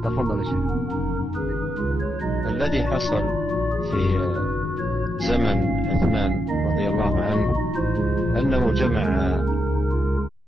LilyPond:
<<
  \new Staff \with { instrumentName = "Pipe organ" } { \time 6/8 \key ees \minor \tempo 4. = 47 << { bes'4. ces''8. des''16 ees''16 ces''16 | d''4. bes'8 ces''8 des''8 | f''4. ees''4. | c''4. bes'4. | } \\ { ges'16 ees'16 des'16 ces'16 ees'8 aes'8 f'8 ees'8 | d'16 ges'16 ees'16 f'16 ges'16 aes'16 ges'4. | des'4. ees'8. f'16 ges'16 ees'16 | f'4. des'8 ees'8 f'8 | } >> }
  \new Staff \with { instrumentName = "Pipe organ" } { \clef bass \time 6/8 \key ees \minor <ees,, ees,>8 <f,, f,>8 <ges,, ges,>8 <aes,, aes,>8 <des, des>8 <ces, ces>8 | <bes,, bes,>8 <aes,, aes,>8 <bes,, bes,>8 <ges,, ges,>8 <aes,, aes,>8 <bes,, bes,>8 | <bes,, bes,>16 <bes,, bes,>16 <aes,, aes,>16 <ges,, ges,>16 <bes,, bes,>8 <ees, ees>8 <c, c>8 <bes,, bes,>8 | <a,, a,>16 <des, des>16 <bes,, bes,>16 <c, c>16 <des, des>16 <ees, ees>16 <des, des>4. | }
>>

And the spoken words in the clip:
تفضل يا شيخ. الذي حصل في زمن عثمان رضي الله عنه أنه جمع